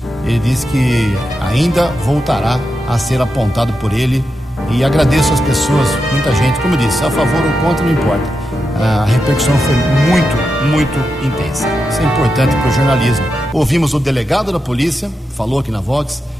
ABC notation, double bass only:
X:1
M:4/4
L:1/8
Q:1/4=107
K:Gm
V:1 name="Double bass" clef=bass
D,,4 D,,4 | G,,,8 | G,,, D,,3 G,,, z D,, z | G,,, G,,,3 G,,, z G,,, z |
A,,, E,,3 A,,, z E,, z | D,, A,,,3 D,, z A,,, z |]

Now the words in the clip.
ele disse que ainda voltará a ser apontado por ele e agradeço às pessoas, muita gente, como eu disse, a favor ou contra, não importa. A repercussão foi muito, muito intensa. Isso é importante para o jornalismo. Ouvimos o delegado da polícia, falou aqui na Vox,